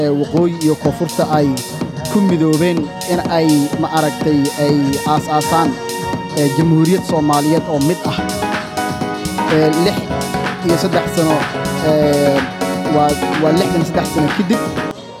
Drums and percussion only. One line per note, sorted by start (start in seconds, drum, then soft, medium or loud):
0.37 kick loud
0.61 open hi-hat medium
0.85 kick loud
1.09 open hi-hat medium
1.22 kick medium
1.33 kick loud
1.57 open hi-hat loud
1.81 kick loud
2.05 open hi-hat medium
2.29 kick loud
2.53 open hi-hat loud
2.77 kick loud
3.01 open hi-hat medium
3.14 kick medium
3.25 kick loud
3.49 open hi-hat loud
3.73 kick loud
3.97 open hi-hat medium
4.21 kick loud
4.45 open hi-hat medium
4.69 kick loud
4.93 open hi-hat medium
5.06 kick medium
5.17 kick loud
5.41 open hi-hat loud
5.65 kick loud
5.89 open hi-hat medium
6.13 kick loud
6.37 open hi-hat loud
6.61 kick loud
6.85 open hi-hat medium
6.98 kick medium
7.09 kick loud
7.33 open hi-hat loud
7.57 kick loud
7.81 open hi-hat medium
8.04 kick loud
8.04 tambourine medium
8.18 tambourine soft
8.18 high conga medium
8.29 open hi-hat medium
8.42 tambourine medium
8.53 kick loud
8.53 clap loud
8.53 tambourine medium
8.66 tambourine soft
8.77 open hi-hat medium
8.90 kick medium
8.90 tambourine medium
9.01 kick loud
9.01 tambourine medium
9.14 tambourine soft
9.25 open hi-hat loud
9.25 high conga medium
9.37 tambourine medium
9.49 kick loud
9.49 clap loud
9.49 tambourine medium
9.62 tambourine soft
9.73 open hi-hat medium
9.86 tambourine medium
9.86 high conga medium
9.97 kick loud
9.97 tambourine medium
10.10 tambourine soft
10.10 high conga medium
10.21 open hi-hat medium
10.34 tambourine medium
10.34 high conga medium
10.45 kick loud
10.45 clap loud
10.45 tambourine medium
10.59 tambourine soft
10.69 open hi-hat medium
10.82 kick medium
10.82 tambourine medium
10.93 kick loud
10.93 clap medium
10.93 tambourine medium
11.06 tambourine soft
11.06 high conga soft
11.17 open hi-hat loud
11.29 tambourine medium
11.41 kick loud
11.41 clap loud
11.41 tambourine medium
11.54 tambourine soft
11.65 open hi-hat medium
11.65 high conga medium
11.78 tambourine medium
11.89 kick loud
11.89 tambourine medium
12.02 tambourine soft
12.02 high conga medium
12.13 open hi-hat medium
12.26 tambourine medium
12.37 kick loud
12.37 clap loud
12.37 tambourine medium
12.51 tambourine soft
12.61 open hi-hat medium
12.74 kick medium
12.74 tambourine medium
12.85 kick loud
12.85 tambourine medium
12.98 tambourine soft
13.09 open hi-hat loud
13.09 high conga medium
13.22 tambourine medium
13.33 kick loud
13.33 clap loud
13.33 tambourine medium
13.46 tambourine soft
13.57 open hi-hat medium
13.71 tambourine medium
13.71 high conga medium
13.81 kick loud
13.81 tambourine medium
13.94 tambourine soft
13.94 high conga medium
14.05 open hi-hat medium
14.18 tambourine medium
14.18 high conga medium
14.29 kick loud
14.29 clap loud
14.29 tambourine medium
14.42 tambourine soft
14.53 open hi-hat medium
14.66 kick medium
14.66 tambourine medium
14.77 kick loud
14.77 clap medium
14.77 tambourine medium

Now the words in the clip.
waqooyi iyo koonfurta ay ku midoobeen in ay ma aragtay ay aas-aasaan jamhuuriyad soomaaliyeed oo mid ah. Lix iyo saddex sano waa lixdan iyo saddex sano kadib